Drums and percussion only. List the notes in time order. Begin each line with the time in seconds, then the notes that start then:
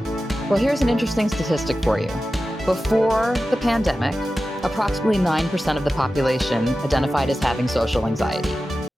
0.05 closed hi-hat
0.18 closed hi-hat
0.30 kick, snare, clap
0.56 closed hi-hat
0.69 closed hi-hat
0.81 kick, closed hi-hat
1.07 closed hi-hat
1.20 closed hi-hat
1.32 kick, snare, clap
1.58 closed hi-hat
1.71 closed hi-hat
1.83 kick, closed hi-hat
2.09 closed hi-hat
2.22 closed hi-hat
2.34 kick, snare, clap
2.60 open hi-hat
2.72 closed hi-hat
2.85 kick, closed hi-hat
3.10 closed hi-hat
3.23 closed hi-hat
3.36 kick, snare, clap
3.61 closed hi-hat
3.74 closed hi-hat
3.86 kick, closed hi-hat
4.12 closed hi-hat
4.25 closed hi-hat
4.37 kick, snare, clap
4.63 closed hi-hat
4.76 closed hi-hat
4.88 kick, closed hi-hat
5.13 closed hi-hat
5.26 closed hi-hat
5.39 kick, snare, clap
5.65 closed hi-hat
5.77 closed hi-hat
5.90 kick, closed hi-hat
6.15 closed hi-hat
6.28 closed hi-hat
6.41 kick, snare, clap
6.66 closed hi-hat
6.79 closed hi-hat
6.92 kick, closed hi-hat
7.17 closed hi-hat
7.30 closed hi-hat
7.42 kick, snare, clap
7.68 closed hi-hat
7.81 closed hi-hat
7.93 kick, closed hi-hat
8.19 closed hi-hat
8.32 closed hi-hat
8.44 kick, snare, clap
8.70 closed hi-hat
8.82 closed hi-hat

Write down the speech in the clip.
Well, here's an interesting statistic for you. Before the pandemic, approximately 9% of the population identified as having social anxiety.